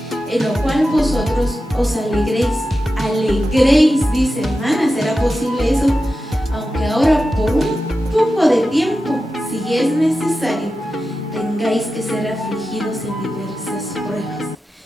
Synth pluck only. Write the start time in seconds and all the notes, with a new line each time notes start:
0.11 B3 E4 G#4
0.55 B3 E4 G#4
0.98 B3 E4 G#4
1.26 C#4 F#4 A4
1.71 C#4 F#4 A4
2.13 C#4 F#4 A4
2.42 C#4 F#4 A4
2.86 C#4 F#4 A4
3.28 C#4 F#4 A4
3.57 B3 D#4 G#4
4.01 B3 D#4 G#4
4.43 B3 D#4 G#4
4.72 B3 D#4 G#4
5.16 B3 D#4 G#4
5.59 B3 D#4 G#4
5.88 C#4 E4 A4
6.32 C#4 E4 A4
6.74 C#4 E4 A4
7.03 C#4 E4 A4
7.47 C#4 E4 A4
7.89 C#4 E4 A4
8.18 B3 E4 G#4
8.63 B3 E4 G#4
9.05 B3 E4 G#4
9.34 B3 E4 G#4
9.78 B3 E4 G#4
10.20 B3 E4 G#4
10.49 C#4 F#4 A4
10.93 C#4 F#4 A4
11.36 C#4 F#4 A4
11.64 C#4 F#4 A4
12.09 C#4 F#4 A4
12.51 C#4 F#4 A4
12.80 B3 D#4 G#4
13.24 B3 D#4 G#4
13.66 B3 D#4 G#4
13.95 B3 D#4 G#4
14.40 B3 D#4 G#4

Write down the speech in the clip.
en lo cual vosotros os alegréis, alegréis, dice hermana, ¿será posible eso? Aunque ahora por un poco de tiempo, si es necesario, tengáis que ser afligidos en diversas pruebas.